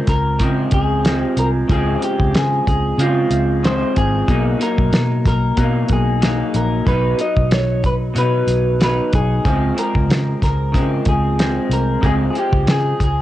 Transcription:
Already playing: clean electric guitar F3 G#3 C4
0.07 fingered electric bass C#2, clean electric guitar A#4, kick, snare, closed hi-hat
0.39 clean electric guitar C#3 F3 G#3 C4, fingered electric bass C#3, kick, closed hi-hat
0.71 fingered electric bass C#2, clean electric guitar G#4, kick, closed hi-hat
1.05 clean electric guitar F3 G#3 C4, snare, closed hi-hat
1.21 clean electric guitar G4
1.37 fingered electric bass C2, clean electric guitar A#4, closed hi-hat
1.68 fingered electric bass C#2, clean electric guitar C#3 F3 G#4, kick, closed hi-hat
1.72 clean electric guitar G#3 C4
2.02 clean electric guitar G4, closed hi-hat
2.20 fingered electric bass C#2, kick
2.34 fingered electric bass C#3, clean electric guitar G#4, snare, closed hi-hat
2.67 fingered electric bass C#2, clean electric guitar G#4, kick, closed hi-hat
2.98 fingered electric bass C#3, clean electric guitar C#3 F3 G#3 C4 F4, closed hi-hat
3.30 fingered electric bass C#2, closed hi-hat
3.63 clean electric guitar C#3 F3 G#3 C4 C5, snare, closed hi-hat
3.96 fingered electric bass G#1, clean electric guitar G#4, kick, closed hi-hat
4.28 fingered electric bass B1, clean electric guitar B2 F#3 A#3 D#4, kick, closed hi-hat
4.59 clean electric guitar A#3 D#4 A#4, closed hi-hat
4.63 clean electric guitar F#3
4.78 fingered electric bass B1, kick
4.92 fingered electric bass B2, snare, closed hi-hat
5.25 fingered electric bass B1, clean electric guitar A#4, kick, snare, closed hi-hat
5.57 clean electric guitar B2 F#3 A#3 D#4, fingered electric bass B2, kick, closed hi-hat
5.89 fingered electric bass B1, kick, closed hi-hat
5.93 clean electric guitar G#4
6.22 clean electric guitar F#3 A#3 D#4, snare, closed hi-hat
6.54 fingered electric bass A#1, clean electric guitar A#4, closed hi-hat
6.86 fingered electric bass B1, clean electric guitar B2 F#3 D#4 B4, kick, closed hi-hat
7.18 clean electric guitar F#3 D#4 D#5, closed hi-hat
7.37 fingered electric bass B1, kick
7.51 clean electric guitar C#5, snare, closed hi-hat
7.84 clean electric guitar B4, kick, closed hi-hat
8.14 clean electric guitar B2 F#3, fingered electric bass B2, closed hi-hat
8.18 clean electric guitar D#4 B4
8.47 fingered electric bass B1, closed hi-hat
8.80 clean electric guitar B2 F#3 D#4 B4, snare, closed hi-hat
9.13 fingered electric bass B1, clean electric guitar G#4, kick, closed hi-hat
9.45 fingered electric bass C#2, clean electric guitar C#3 F3 G#3 C4, kick, closed hi-hat
9.76 clean electric guitar F3 G#3 C4 A#4, closed hi-hat
9.95 fingered electric bass C#2, kick
10.08 fingered electric bass C#3, snare, closed hi-hat
10.42 fingered electric bass C#2, clean electric guitar A#4, kick, snare, closed hi-hat
10.72 clean electric guitar C#3 F3 G#3 C4, fingered electric bass C#3, kick, closed hi-hat
11.05 fingered electric bass C#2, clean electric guitar G#4, kick, closed hi-hat
11.39 clean electric guitar F3 G#3 C4, snare, closed hi-hat
11.69 fingered electric bass C2, clean electric guitar A#4, closed hi-hat
12.01 fingered electric bass C#2, clean electric guitar C#3 F3 G#3 C4, kick, closed hi-hat
12.05 clean electric guitar G#4
12.30 clean electric guitar C4 G#4
12.35 clean electric guitar F3 G#3 G4, closed hi-hat
12.52 fingered electric bass C#2, kick
12.67 fingered electric bass C#3, snare, closed hi-hat
12.71 clean electric guitar G#4
13.00 fingered electric bass C#2, kick, closed hi-hat
13.04 clean electric guitar G#4

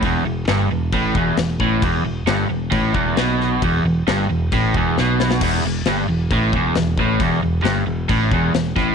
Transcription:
0.03 fingered electric bass E1, overdriven electric guitar E2, kick, crash
0.25 fingered electric bass E1, overdriven electric guitar E2
0.47 fingered electric bass G1, overdriven electric guitar G2, snare, crash
0.71 fingered electric bass E1, overdriven electric guitar E2
0.92 fingered electric bass A1, overdriven electric guitar A2, kick, crash
1.15 fingered electric bass E1, overdriven electric guitar E2, kick
1.37 fingered electric bass E1, overdriven electric guitar E2, snare, crash
1.59 fingered electric bass A1, overdriven electric guitar A2, kick
1.82 fingered electric bass E1, overdriven electric guitar E2, kick, crash
2.04 fingered electric bass E1, overdriven electric guitar E2
2.27 fingered electric bass G1, overdriven electric guitar G2, snare, crash
2.50 fingered electric bass E1, overdriven electric guitar E2
2.72 fingered electric bass A1, overdriven electric guitar A2, kick, crash
2.94 fingered electric bass E1, overdriven electric guitar E2, kick
3.16 fingered electric bass B1, overdriven electric guitar B2, snare, crash
3.41 snare
3.62 fingered electric bass E1, overdriven electric guitar E2, kick, crash
3.83 fingered electric bass E1, overdriven electric guitar E2
4.07 fingered electric bass G1, overdriven electric guitar G2, snare, crash
4.30 fingered electric bass E1, overdriven electric guitar E2
4.52 fingered electric bass A1, overdriven electric guitar A2, kick, crash
4.74 fingered electric bass E1, overdriven electric guitar E2, kick
4.98 fingered electric bass B1, overdriven electric guitar B2, snare
5.20 snare
5.31 snare
5.41 fingered electric bass E1, overdriven electric guitar E2, kick, crash
5.65 fingered electric bass E1, overdriven electric guitar E2
5.85 fingered electric bass G1, overdriven electric guitar G2, snare, crash
6.09 fingered electric bass E1, overdriven electric guitar E2
6.31 fingered electric bass A1, overdriven electric guitar A2, kick, crash
6.52 fingered electric bass E1, overdriven electric guitar E2, kick
6.75 fingered electric bass E1, overdriven electric guitar E2, snare, crash
6.97 fingered electric bass A1, overdriven electric guitar A2, kick
7.20 fingered electric bass E1, overdriven electric guitar E2, kick, crash
7.43 fingered electric bass E1, overdriven electric guitar E2
7.63 fingered electric bass G1, overdriven electric guitar G2, snare, crash
7.87 fingered electric bass E1, overdriven electric guitar E2
8.09 fingered electric bass A1, overdriven electric guitar A2, kick, crash
8.31 fingered electric bass E1, overdriven electric guitar E2, kick
8.54 fingered electric bass E1, overdriven electric guitar E2, snare, crash
8.76 fingered electric bass A1, overdriven electric guitar A2, kick, snare

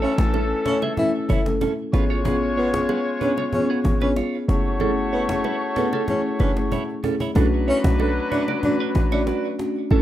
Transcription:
Already playing: horn section E3 C#4 A4, marimba A3 C#4 E4 A4, downlifter
0.01 tenor saxophone C#4, clean electric guitar E4 C#5, cajon slap
0.18 808-style bass A1, marimba A3 C#4 E4 A4, cajon slap, low bongo
0.34 clean electric guitar C#4 A4, cajon slap, high bongo
0.50 cajon slap
0.65 marimba A3 C#4 E4 A4, tenor saxophone C#4, clean electric guitar E4 C#5, cajon bass, cajon slap
0.82 clean electric guitar G#4 E5, cajon slap, high bongo, low bongo
0.97 marimba A3 C#4 E4 A4, tenor saxophone E4, cajon bass, low conga
1.14 cajon slap
1.29 808-style bass F#1, clean electric guitar E4 C#5, tenor saxophone E4, cajon bass, low conga
1.46 marimba A3 C#4 E4 A4, cajon slap, low bongo
1.61 clean electric guitar C#4 A4, cajon bass, high bongo
1.78 cajon slap
1.93 808-style bass G#1, horn section G#3 F4 C#5, marimba B3 C#4 F4 G#4, clean electric guitar F4 B4, cajon slap
2.09 clean electric guitar F4 C#5, cajon slap
2.25 marimba B3 C#4 F4 G#4, clean electric guitar B3 G#4, cajon bass, low conga
2.41 cajon slap
2.57 tenor saxophone B3, clean electric guitar F4 C#5, cajon slap
2.73 marimba B3 C#4 F4 G#4, cajon bass, cajon slap, low bongo
2.89 clean electric guitar B3 G#4, cajon slap, high bongo
3.06 cajon slap
3.20 marimba B3 C#4 F4 G#4, tenor saxophone C#4, clean electric guitar D4 B4, cajon bass
3.37 clean electric guitar F4 C#5, cajon slap, high bongo, low bongo
3.52 marimba B3 C#4 F4 G#4, tenor saxophone C#4, cajon bass, low conga
3.70 clean electric guitar B3 G#4, cajon slap
3.84 808-style bass G#1, cajon bass, cajon slap, low conga
4.01 marimba B3 C#4 F4 G#4, tenor saxophone C#4, clean electric guitar D4 B4, cajon slap, low bongo
4.16 clean electric guitar F4 C#5, cajon slap, high bongo
4.34 cajon slap
4.48 808-style bass F#1, marimba A3 C#4 E4 G#4, horn section A3 F#4 C#5, cajon slap
4.64 cajon slap
4.80 marimba A3 C#4 E4 G#4, clean electric guitar C#4 A4, cajon slap, low conga
4.96 cajon slap
5.12 tenor saxophone B3, clean electric guitar E4 C#5, cajon slap
5.29 marimba A3 C#4 E4 G#4, cajon bass, cajon slap, low bongo
5.44 clean electric guitar E4 B4, cajon slap, high bongo
5.61 cajon slap
5.76 marimba A3 C#4 E4 G#4, tenor saxophone B3, clean electric guitar C#4 A4, cajon bass, cajon slap
5.93 clean electric guitar C#4 A4, cajon slap, low bongo
6.08 marimba A3 C#4 E4 G#4, tenor saxophone C#4, cajon bass, cajon slap, low conga
6.25 cajon slap
6.39 808-style bass F#1, tenor saxophone C#4, clean electric guitar D4 B4, cajon slap, low conga
6.56 marimba A3 C#4 E4 G#4, cajon slap, low bongo
6.72 clean electric guitar E4 C#5, cajon bass, high bongo
6.89 cajon slap
7.03 marimba A3 C#4 E4 G#4, clean electric guitar C#4 A4, cajon bass
7.20 clean electric guitar E4 C#5, cajon bass, cajon slap, high bongo
7.35 808-style bass B1, horn section F#3 D4 B4, marimba A3 C#4 D4 F#4, clean electric guitar D4 A4, cajon bass, low conga
7.52 cajon slap
7.67 tenor saxophone C#4, clean electric guitar E4 C#5, cajon slap
7.84 808-style bass B1, marimba A3 C#4 D4 F#4, cajon bass, cajon slap, low bongo
8.00 clean electric guitar D4 A4, cajon slap, high bongo
8.16 cajon slap
8.31 marimba A3 C#4 D4 F#4, tenor saxophone D4, clean electric guitar E4 C#5, cajon bass
8.48 clean electric guitar F#4 D5, cajon slap, high bongo, low bongo
8.63 marimba A3 C#4 D4 F#4, tenor saxophone D4, cajon bass, low conga
8.80 clean electric guitar D4 B4, cajon slap
8.95 808-style bass A1, cajon bass, cajon slap, low conga
9.12 marimba A3 C#4 D4 F#4, tenor saxophone D4, clean electric guitar E4 C#5, cajon slap, low bongo
9.27 clean electric guitar F#4 D5, cajon slap, high bongo
9.44 cajon slap
9.59 marimba A3 C#4 D4 F#4, cajon slap
9.75 cajon slap
9.91 808-style bass A1, horn section E3 C#4 A4, marimba A3 C#4 E4 A4, clean electric guitar C#4 A4, cajon slap, low conga

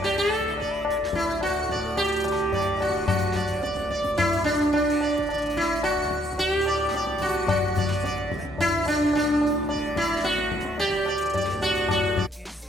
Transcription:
Already playing: tanpura D2 A2 D3
0.02 sitar G4, tabla na
0.18 sitar A4
0.30 tabla na
0.39 tanpura D3
0.58 sitar D5, tabla na
0.85 tabla na
1.02 tanpura D2
1.13 sitar E4, tabla ke
1.41 sitar F#4, tabla na
1.63 tanpura A2
1.69 sitar D5, tabla ke
1.97 sitar G4, tabla tin
2.24 tanpura D3, tabla na
2.52 sitar D5, tabla tin, tabla ge
2.80 sitar F#4, tabla na
2.86 tanpura D3
3.08 sitar F#4, tabla na, tabla ge
3.35 sitar D5, tabla ge
3.47 tanpura D2
3.63 sitar D5, tabla te
3.77 tabla te
3.90 sitar D5, tabla ke
4.04 tabla te
4.11 tanpura A2
4.18 sitar E4, tabla tin, tabla ge
4.44 sitar D4, tabla na
4.72 tanpura D3, sitar D4, tabla na
5.01 sitar D5, tabla na
5.29 sitar D5, tabla na
5.33 tanpura D3
5.57 sitar E4, tabla ke
5.83 sitar F#4, tabla na
5.95 tanpura D2
6.11 tabla ke
6.38 sitar F#4, tabla tin
6.51 sitar G4
6.56 tanpura A2
6.66 sitar D5, tabla na
6.94 sitar D5, tabla te
7.07 tabla te
7.18 tanpura D3, sitar F#4, tabla ke
7.35 tabla te
7.48 sitar F#4, tabla na, tabla ge
7.77 tanpura D3, sitar D5, tabla ge
8.04 sitar D5, tabla te
8.18 tabla te
8.32 tabla ke
8.41 tanpura D2
8.45 tabla te
8.58 sitar E4, tabla tin, tabla ge
8.86 sitar D4, tabla na
9.02 tanpura A2
9.13 sitar D4, tabla na
9.41 tabla na
9.63 tanpura D3
9.69 sitar D5, tabla na
9.96 sitar E4 D5, tabla ke
10.24 tanpura D3, sitar F#4, tabla te
10.38 tabla te
10.52 tabla ke
10.65 tabla te
10.78 sitar G4 D5, tabla tin
10.85 tanpura D2
11.06 sitar D5, tabla na
11.34 sitar D5, tabla tin, tabla ge
11.47 tanpura A2
11.62 sitar F#4 D5, tabla na
11.89 tanpura A2, sitar F#4, tabla na, tabla ge
12.17 sitar D5, tabla ge

